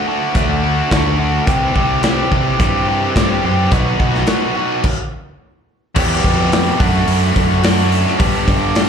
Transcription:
0.07 0.33 D3 medium
0.07 0.34 A3 medium
0.07 0.35 D4 medium
0.07 0.35 F#4 loud
0.34 0.81 D2 medium
0.34 0.62 D3 medium
0.34 0.62 A3 loud
0.34 0.62 D4 medium
0.34 0.63 F#4 medium
0.34 kick loud
0.34 closed hi-hat medium
0.63 0.89 D3 medium
0.63 0.90 A3 medium
0.63 0.90 D4 medium
0.63 0.91 F#4 loud
0.91 1.38 D2 loud
0.91 1.16 D3 medium
0.91 1.17 A3 medium
0.91 1.18 D4 loud
0.91 1.18 F#4 loud
0.91 kick medium
0.91 snare loud
0.91 closed hi-hat medium
1.17 1.45 D3 medium
1.17 1.46 A3 medium
1.17 1.46 D4 loud
1.17 1.46 F#4 loud
1.46 1.71 C2 loud
1.46 1.72 C3 medium
1.46 1.73 E3 loud
1.46 1.74 G3 loud
1.46 1.74 C4 loud
1.46 1.75 G4 loud
1.46 kick loud
1.46 closed hi-hat medium
1.74 2.22 C2 medium
1.74 2.01 C3 medium
1.74 2.02 E3 medium
1.74 2.03 G3 loud
1.74 2.03 C4 medium
1.74 2.03 G4 loud
1.74 kick medium
2.03 2.29 C3 loud
2.03 2.30 E3 medium
2.03 2.31 G3 loud
2.03 2.32 C4 loud
2.03 2.32 G4 loud
2.03 snare loud
2.03 closed hi-hat medium
2.30 2.59 C3 medium
2.30 2.55 C3 medium
2.30 2.59 E3 medium
2.30 2.59 G3 medium
2.30 2.60 C4 medium
2.30 2.60 G4 medium
2.30 kick medium
2.59 3.05 G2 medium
2.59 2.87 C3 medium
2.59 2.87 E3 medium
2.59 2.87 G3 loud
2.59 2.88 C4 loud
2.59 2.88 G4 loud
2.59 kick loud
2.59 closed hi-hat medium
2.88 3.14 C3 medium
2.88 3.15 E3 medium
2.88 3.15 G3 loud
2.88 3.15 C4 loud
2.88 3.16 G4 loud
3.15 3.39 G2 medium
3.15 3.43 C3 medium
3.15 3.44 E3 medium
3.15 3.44 G3 loud
3.15 3.44 C4 medium
3.15 3.45 G4 loud
3.15 kick medium
3.15 snare loud
3.15 closed hi-hat medium
3.44 3.67 F#2 medium
3.44 3.70 C3 medium
3.44 3.71 E3 medium
3.44 3.71 G3 medium
3.44 3.71 C4 medium
3.44 3.71 G4 loud
3.71 3.95 B1 loud
3.71 3.97 B2 loud
3.71 3.98 F#3 loud
3.71 3.98 B3 loud
3.71 3.98 D#4 loud
3.71 3.99 F#4 loud
3.71 kick loud
3.71 closed hi-hat medium
3.98 4.23 B1 medium
3.98 4.26 B2 medium
3.98 4.26 F#3 medium
3.98 4.27 B3 medium
3.98 4.27 D#4 medium
3.98 4.28 F#4 loud
3.98 kick medium
4.15 snare soft
4.27 4.55 B2 loud
4.27 4.55 F#3 loud
4.27 4.55 B3 loud
4.27 4.56 D#4 loud
4.27 4.56 F#4 loud
4.27 snare loud
4.27 closed hi-hat medium
4.56 4.82 B2 medium
4.56 4.82 F#3 medium
4.56 4.82 B3 loud
4.56 4.83 D#4 loud
4.56 4.83 F#4 loud
4.84 kick loud
4.84 crash medium
5.95 6.78 E2 medium
5.95 6.19 E2 loud
5.95 6.78 B2 medium
5.95 6.78 E3 medium
5.95 6.79 G3 medium
5.95 6.79 B3 loud
5.95 6.79 G4 loud
5.95 kick loud
5.95 crash loud
6.24 6.70 F2 medium
6.24 kick medium
6.24 open hi-hat medium
6.52 snare loud
6.52 open hi-hat medium
6.80 7.03 F#2 medium
6.80 7.61 F#3 medium
6.80 7.62 A3 loud
6.80 7.63 D4 loud
6.80 7.63 F#4 loud
6.80 kick loud
6.80 open hi-hat medium
7.08 7.31 F#2 medium
7.08 open hi-hat medium
7.36 8.04 F#2 loud
7.36 kick medium
7.36 open hi-hat medium
7.63 8.17 F#3 medium
7.63 8.18 A3 medium
7.63 8.18 D4 medium
7.63 8.19 F#4 medium
7.63 snare loud
7.63 open hi-hat medium
7.92 open hi-hat medium
8.07 snare soft
8.17 8.89 G2 loud
8.17 8.31 G2 medium
8.17 8.89 D3 loud
8.17 8.89 G3 medium
8.17 8.89 B3 loud
8.17 8.89 D4 medium
8.17 8.89 G4 loud
8.17 kick loud
8.17 open hi-hat loud
8.48 8.89 G2 loud
8.48 kick medium
8.48 open hi-hat medium
8.75 snare loud
8.75 open hi-hat medium

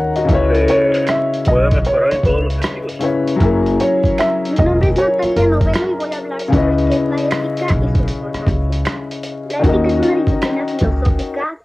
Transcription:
0.00 0.26 D#2 medium
0.00 0.23 D#3 medium
0.00 0.24 C#4 medium
0.00 0.15 A#4 medium
0.00 0.30 C#5 medium
0.00 0.14 F#5 medium
0.00 0.30 A#5 medium
0.16 0.53 F#4 medium
0.16 0.53 D#5 medium
0.16 closed hi-hat soft
0.25 2.96 C#3 medium
0.25 2.97 C#4 medium
0.25 kick loud
0.29 0.65 C#2 loud
0.29 2.98 E4 medium
0.29 2.99 B4 medium
0.29 closed hi-hat medium
0.34 3.00 C#5 medium
0.55 closed hi-hat soft
0.68 1.04 C#5 loud
0.68 closed hi-hat medium
0.94 closed hi-hat soft
1.07 1.47 E5 medium
1.07 finger snap medium
1.07 cross-stick loud
1.07 closed hi-hat medium
1.33 closed hi-hat soft
1.45 1.82 B1 medium
1.45 1.82 D#5 medium
1.45 kick medium
1.45 closed hi-hat medium
1.71 kick medium
1.71 closed hi-hat soft
1.85 2.21 C#5 medium
1.85 closed hi-hat medium
2.11 muted upright bass stroke soft
2.11 cross-stick soft
2.11 closed hi-hat soft
2.23 2.59 C#2 medium
2.23 2.85 B4 medium
2.23 kick medium
2.23 closed hi-hat medium
2.50 closed hi-hat medium
2.62 finger snap medium
2.62 cross-stick loud
2.62 closed hi-hat medium
2.89 closed hi-hat medium
2.99 3.39 C#3 medium
2.99 3.37 C#4 medium
2.99 3.39 E4 medium
2.99 3.41 B4 medium
2.99 closed hi-hat medium
3.04 3.42 C#5 medium
3.27 closed hi-hat medium
3.36 6.46 F#3 medium
3.36 6.47 C#4 medium
3.40 3.76 F#1 loud
3.40 6.48 E4 medium
3.40 6.49 G#4 medium
3.40 kick loud
3.40 closed hi-hat medium
3.45 6.50 A#4 loud
3.66 closed hi-hat soft
3.80 4.15 C#5 medium
3.80 closed hi-hat medium
4.04 kick medium
4.04 closed hi-hat soft
4.18 4.54 E5 medium
4.18 finger snap medium
4.18 cross-stick loud
4.18 closed hi-hat medium
4.45 closed hi-hat soft
4.56 4.94 E1 loud
4.56 4.93 D#5 medium
4.56 kick medium
4.56 closed hi-hat medium
4.83 kick loud
4.83 closed hi-hat soft
4.96 5.33 C#5 medium
4.96 closed hi-hat medium
5.23 muted upright bass stroke soft
5.23 closed hi-hat soft
5.36 5.71 F#1 medium
5.36 6.49 A#4 medium
5.36 closed hi-hat medium
5.61 kick loud
5.61 closed hi-hat medium
5.73 finger snap medium
5.73 cross-stick loud
5.73 closed hi-hat medium
6.00 closed hi-hat soft
6.12 closed hi-hat medium
6.39 closed hi-hat medium
6.48 9.58 C#3 medium
6.48 9.59 C#4 medium
6.52 6.88 C#2 loud
6.52 9.60 E4 medium
6.52 9.61 B4 medium
6.52 kick loud
6.52 closed hi-hat medium
6.58 9.63 D#5 medium
6.78 closed hi-hat soft
6.92 closed hi-hat medium
7.18 closed hi-hat soft
7.31 finger snap medium
7.31 cross-stick loud
7.31 closed hi-hat medium
7.57 closed hi-hat soft
7.68 8.05 B1 medium
7.68 kick medium
7.68 closed hi-hat medium
7.95 kick medium
7.95 closed hi-hat soft
8.08 closed hi-hat medium
8.34 muted upright bass stroke medium
8.34 cross-stick soft
8.34 closed hi-hat soft
8.47 8.83 C#2 medium
8.47 kick medium
8.47 closed hi-hat medium
8.72 closed hi-hat medium
8.85 finger snap medium
8.85 cross-stick loud
8.85 closed hi-hat medium
9.11 closed hi-hat soft
9.23 closed hi-hat medium
9.50 closed hi-hat medium
9.59 11.45 D#3 medium
9.59 11.45 C#4 medium
9.64 9.99 D#2 loud
9.64 11.45 F#4 medium
9.64 11.45 A#4 medium
9.64 kick loud
9.64 closed hi-hat medium
9.69 11.45 D#5 loud
9.89 closed hi-hat soft
10.03 closed hi-hat medium
10.27 kick loud
10.27 closed hi-hat soft
10.42 finger snap medium
10.42 cross-stick loud
10.42 closed hi-hat medium
10.68 closed hi-hat soft
10.79 11.17 C#2 loud
10.79 kick medium
10.79 closed hi-hat medium
11.05 kick loud
11.05 closed hi-hat soft
11.19 closed hi-hat medium

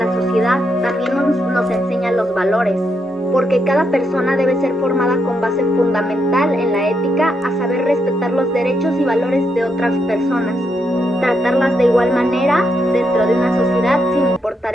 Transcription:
0.00 9.14 F#3 medium
0.00 1.87 B3 medium
0.00 4.77 F#4 medium
0.00 4.76 C#5 medium
0.00 3.19 D#5 medium
1.88 14.36 A#5 medium
2.48 10.48 C#4 medium
2.87 11.38 G#4 medium
3.43 11.19 A#4 medium
9.17 14.36 F#3 medium
9.46 14.36 F#4 medium
10.13 14.36 B3 medium
10.42 14.36 C#5 medium
10.80 14.36 D#5 medium

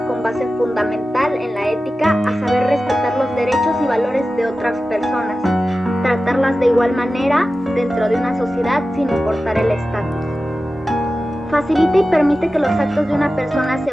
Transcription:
0.00 2.01 B2 medium
0.00 0.78 D#4 medium
0.00 0.33 F#4 medium
0.00 1.58 F#5 medium
0.00 2.06 G#5 medium
0.35 1.19 F#4 soft
0.78 1.60 D#4 medium
1.20 2.02 F#4 medium
1.62 2.03 D#4 medium
2.04 5.40 G#2 medium
2.04 2.43 D#5 medium
2.46 3.27 B3 medium
2.46 2.86 F#5 medium
2.87 3.69 D#4 medium
2.87 3.48 G#5 loud
3.29 4.13 B3 soft
3.52 4.98 A#5 loud
3.71 4.56 D#4 soft
4.15 4.99 B3 medium
4.58 5.41 D#4 medium
5.01 5.42 B3 soft
5.01 5.42 G#5 medium
5.44 9.07 F#2 medium
5.44 8.11 F#5 medium
5.86 6.72 A#3 medium
6.30 7.17 C#4 soft
6.74 7.64 A#3 soft
7.19 8.12 C#4 soft
7.66 8.62 A#3 soft
7.66 7.88 C#5 medium
7.90 8.13 F5 medium
8.14 9.08 C#4 soft
8.14 8.60 F#5 medium
8.63 9.10 A#3 soft
8.63 9.08 G#5 medium
9.09 12.64 D#2 medium
9.09 9.57 C#5 medium
9.55 11.29 A#2 soft
9.55 10.93 C5 medium
10.01 11.75 D#3 soft
10.87 12.64 A#3 soft
10.87 11.74 G#5 medium
11.75 12.65 F#3 soft
11.75 12.62 F#5 medium
12.64 13.87 G#2 medium
12.64 13.48 F5 medium
13.12 13.87 D#3 soft
13.51 13.87 C4 soft
13.51 13.87 D#5 medium

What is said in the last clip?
con base fundamental en la ética a saber respetar los derechos y valores de otras personas, tratarlas de igual manera dentro de una sociedad sin importar el estatus. Facilita y permite que los actos de una persona se